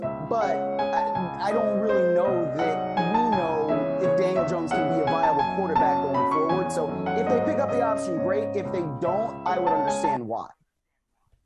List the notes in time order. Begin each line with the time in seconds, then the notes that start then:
0.02 C#2 E5
0.41 G#3 C#4 G#4 F#5
0.79 G#3 C#4 G#4 G#5
0.97 A5
1.15 C#2 G#5
1.51 G#3 C4 G#4 D#5
1.89 G#3 C4 G#4 C5
2.25 C2 D#5
2.59 F#3 D#4 G#4 F#5
2.97 F#3 D#4 G#4 G#5
3.14 A5
3.32 C#2 G#5
3.69 E3 C#4 G#4 E5
4.03 E3 C#4 G#4 C#5
4.36 E2 E5
4.71 E3 C#4 G#4 F#5
5.07 E3 C#4 G#4 G#5
5.23 A5
5.39 F#2 G#5
5.75 C#3 C#4 F#4 A5
6.14 C#3 C#4 F#4 B5
6.31 C#6
6.49 E2 E3 C#4 G#4 G#5
6.88 F#2 D#3 C#4 A4
7.06 F#5
7.26 G#2 F#3 C4 G#4 D#5
7.69 C#3 C#4 G#4 D#5
8.16 G#2 C#5
8.65 C#2
9.05 C#2 E5
9.46 G#3 C#4 G#4 F#5
9.67 A5
9.87 G#3 C#4 G#4 G#5
10.04 A5